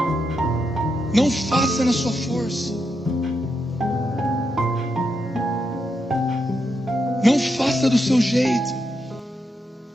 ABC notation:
X:1
M:4/4
L:1/8
Q:1/4=79
K:Cphr
V:1 name="Felt piano"
c' b b2 e'3 z | z2 g a c' b a2 | g2 f2 =e2 a2 |]
V:2 name="Felt piano" clef=bass
E,, B,, E, G, F,, D, F, A, | F,, C, A, C B,, F, B, D | C, G, C F C, G, =E2 |]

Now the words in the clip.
não faça na sua força. Não faça do seu jeito.